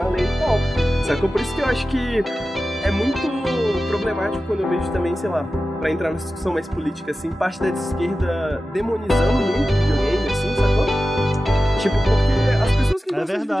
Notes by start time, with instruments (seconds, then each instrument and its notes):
Already playing: grand piano E3 B3 E4 G4 A4 B4, tonewheel organ G3 B3 E4
0.02 upright bass E1
0.16 upright bass E1, grand piano B3 E4 G4 B4, lead electric guitar D5
0.46 upright bass F#1, grand piano B3 E4 G4 B4
0.75 upright bass E1, grand piano B3 E4 G4 B4, lead electric guitar B4
1.05 upright bass E1, grand piano B3 E4 G4 B4
1.09 lead electric guitar A4
1.35 upright bass E1, grand piano B3 E4 G4 A4, lead electric guitar G4
1.65 upright bass E1, grand piano E3 C4 E4 G4 C5, tonewheel organ C4
2.24 grand piano C4 E4 G4 B4, lead electric guitar E5
2.40 upright bass E2
2.54 upright bass E2, grand piano C4 E4 G4 C5, lead electric guitar D5
2.84 upright bass E2, grand piano C4 E4 G4 D5
3.13 upright bass E2, grand piano C4 E4 G4 C5, lead electric guitar C5
3.44 upright bass E2, grand piano C4 E4 G4 C5, lead electric guitar G4
3.74 upright bass E2, grand piano C4 E4 G4 C5
4.04 upright bass E2, grand piano C4 E4 G4 C5
4.33 upright bass E2, tonewheel organ G3 C4 E4
4.63 grand piano E3 G3 C4
4.79 upright bass E2
4.94 upright bass E2
5.24 upright bass F#2
5.53 upright bass E2, grand piano E3 G3 C4
5.82 upright bass E2
6.12 upright bass E2
6.41 upright bass E2
6.71 upright bass E2
7.16 upright bass E2
7.31 upright bass E2
7.60 upright bass F#2, grand piano E3 G3 C4
7.91 upright bass E2
8.20 upright bass E2
8.50 upright bass E2
8.80 upright bass E2
9.09 upright bass G1, grand piano G2 G3 B3 D4 G4 B4, tonewheel organ G3 B3 D4, lead electric guitar E5
9.39 grand piano G3 B3 D4 G4 B4
9.55 upright bass G1
9.68 upright bass G1, grand piano G3 B3 D4 G4 D5, lead electric guitar D5
9.98 upright bass A1, grand piano G3 B3 D4 G4 B4
10.27 upright bass G1, grand piano G3 B3 D4 G4 B4, lead electric guitar B4
10.57 upright bass G1, grand piano G3 B3 D4 G4 B4
10.87 upright bass G1, grand piano G3 B3 D4 G4 A4, lead electric guitar B4
11.17 upright bass G1, grand piano G3 B3 D4 G4 B4
11.46 upright bass G1, grand piano G2 G3 B3 D4 G4 A4, tonewheel organ E4, lead electric guitar E5
11.76 grand piano G3 B3 D4 G4 B4
11.92 upright bass G1
12.06 upright bass G1, grand piano G3 B3 D4 G4 B4, lead electric guitar D5
12.36 upright bass A1, grand piano G3 B3 D4 G4 B4
12.65 upright bass G1, grand piano G3 B3 D4 G4 B4, lead electric guitar B4